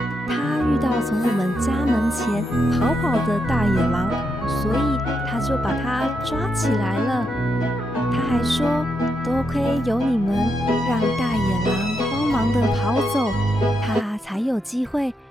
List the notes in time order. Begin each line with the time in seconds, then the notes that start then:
Already playing: B2 B3 F#4 B4
0.27 B3 F#4 G#4 B5
0.42 D#3
0.46 B3
0.51 F#4
0.55 B4
0.59 D#2 F#4
0.91 B3 D#4 F#4 B5
1.24 B3 F#4 G#4 B5
1.55 D#2 F#4
1.87 B3 D#4 F#4 B5
2.19 B3 F#4 B5
2.33 E3
2.37 B3
2.42 E4
2.46 G#4
2.51 E1 E2 G#4
2.81 B3 E4 B4 G#5
3.13 B3 E4 C#5 G#5
3.45 E1 E2 B4
3.76 B3 E4 E5 G#5
4.10 B3 E4 D#5 G#5
4.24 C#3
4.29 C#4
4.33 E4 G#4
4.41 C#2 C#5
4.71 C#4 E4 E5 G#5
5.05 C#4 E4 F#5 G#5
5.35 C#2 E5
5.66 C#4 E4 G#5
6.00 C#4 E4 E5 G#5
6.15 A2
6.19 C#4
6.24 E4
6.28 A4
6.33 A1 A2
6.63 C#4 E4 B4 A5
6.96 C#4 E4 C#5 A5
7.11 B2
7.15 B3
7.20 E4
7.24 G#4 B4
7.29 B1 B2
7.60 B3 E4 G#5
7.79 B2 G#4
7.83 B3
7.88 D#4
7.92 B1 D#4 F#4 A4 A5
7.96 B2 B3
8.12 E3
8.16 B3
8.21 E4
8.25 E1 E4 G#4
8.30 E2
8.63 B3 E4 G#5
8.99 B3 E4 G#5
9.33 E1 E2
9.64 B3 E4 G#5
10.00 B3 E4 G#5
10.17 E3
10.22 B3
10.26 E4
10.31 E1 B4 G#5
10.36 E2
10.67 B3 G#4 B4 E5 B5
11.01 B3 G#4 B4 E5 C#6
11.32 E1 E2 B5
11.63 B3 G#4 B4 E5 E6
11.97 B3 G#4 B4 E5 C#6
12.12 G#2
12.17 B3
12.21 E4
12.25 G#1 B4
12.30 G#2 B5
12.61 B3 G#4 B4 E5 G#5
12.95 B3 G#4 B4 E5 C#6
13.28 G#1 G#2 B5
13.61 B3 G#4 B4 E5 G#5
13.93 B3 G#4 B4 E5 F#5